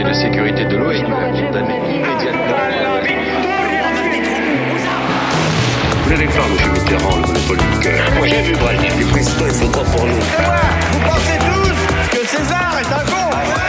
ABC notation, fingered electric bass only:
X:1
M:4/4
L:1/8
Q:"Swing 16ths" 1/4=119
K:Edor
V:1 name="Fingered electric bass" clef=bass
z8 | z8 | z8 | D,, D,, D,, D,, D,, D,, D,, A,,, |
B,,, B,,, B,,, B,,, B,,, B,,, B,,, E,,- | E,, E,, E,, E,, E,, E,, E,, E,, |]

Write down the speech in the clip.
Conseil de sécurité de l'ONU a condamné immédiatement. Vous n'avez pas, M. Mitterrand, le monopole du cœur. Moi, j'ai vu Brel les présidents, ils font pas pour nous. C'est moi Vous pensez tous que César est un con